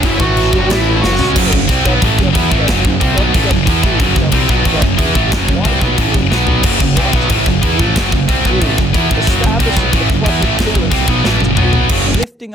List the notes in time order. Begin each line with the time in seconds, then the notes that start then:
0.03 F#1 F#2 C#3 F#3 E4, kick, crash
0.20 A1 A2 E3 A3 F#4, kick
0.37 crash
0.53 G1 G2 D3 G3, kick
0.69 A1 A2 E3 A3 E4, snare, crash
0.97 E4
1.02 F#1 F#2 C#3 F#3 F#4, snare
1.19 C#2 C#3 G#3 C#4, floor tom
1.36 F#1 F#2 C#3 F#3, kick, crash
1.52 F#1 F#2 C#3, kick
1.68 C2 C3 G3 C4, kick, crash
1.84 B1 B2 F#3 B3, kick
2.01 A1 A2 E3 A3, kick, crash
2.18 F#1 F#2 C#3, kick
2.33 E2 E3 B3 E4, kick, crash
2.49 A1 A2 E3 A3, kick
2.67 F#1 F#2 C#3 F#3, kick, snare, crash
2.84 F#1 F#2 C#3, kick
3.00 C2 C3 G3 C4, kick, crash
3.16 B1 B2 F#3 B3, kick
3.33 A1 A2 E3 A3, kick, crash
3.49 F#1 F#2 C#3, kick
3.66 E2 E3 B3 E4, kick, crash
3.81 A1 A2 E3 A3, kick
3.99 F#1 F#2 C#3 F#3, kick, crash
4.16 F#1 F#2 C#3, kick
4.32 C2 C3 G3 C4, kick, crash
4.49 B1 B2 F#3 B3, kick
4.65 A1 A2 E3 A3, kick, crash
4.81 F#1 F#2 C#3, kick
4.97 E2 E3 B3 E4, kick, crash
5.14 A1 A2 E3 A3, kick
5.31 F#1 F#2 C#3 F#3, kick, snare, crash
5.48 F#1 F#2 C#3, kick
5.64 C2 C3 G3 C4, kick, crash
5.80 B1 B2 F#3 B3, kick
5.97 A1 A2 E3 A3, kick, crash
6.14 F#1 F#2 C#3, kick
6.30 B1 B2 F#3 B3, snare
6.47 floor tom
6.62 F#1 F#2 C#3 F#3, kick, crash
6.79 F#1 F#2 C#3, kick
6.96 C2 C3 G3 C4, kick, crash
7.12 B1 B2 F#3 B3, kick
7.29 A1 A2 E3 A3, kick, crash
7.46 F#1 F#2 C#3, kick
7.62 E2 E3 B3 E4, kick, crash
7.79 A1 A2 E3 A3, kick
7.95 F#1 F#2 C#3 F#3, kick, snare, crash
8.11 F#1 F#2 C#3, kick
8.28 C2 C3 G3 C4, kick, crash
8.45 B1 B2 F#3 B3, kick
8.61 A1 A2 E3 A3, kick, crash
8.77 F#1 F#2 C#3, kick
8.93 E2 E3 B3 E4, kick, crash
9.10 A1 A2 E3 A3, kick
9.26 F#1 F#2 C#3 F#3, kick, crash
9.43 F#1 F#2 C#3, kick
9.59 C2 C3 G3 C4, kick, crash
9.75 B1 B2 F#3 B3, kick
9.91 A1 A2 E3 A3, kick, crash
10.07 F#1 F#2 C#3, kick
10.24 E2 E3 B3 E4, kick, crash
10.41 A1 A2 E3 A3, kick
10.57 F#1 F#2 C#3 F#3, kick, snare, crash
10.74 F#1 F#2 C#3, kick
10.91 C2 C3 G3 C4, kick, crash
11.07 B1 B2 F#3 B3, kick
11.23 A1 A2 E3 A3, snare
11.40 F#1 F#2 C#3, high tom
11.55 B1 B2 F#3 B3, mid tom
11.73 floor tom
11.89 F#1 F#2 C#3 F#3, kick, crash
12.06 F#1 F#2 C#3
12.14 F#2 C#3, kick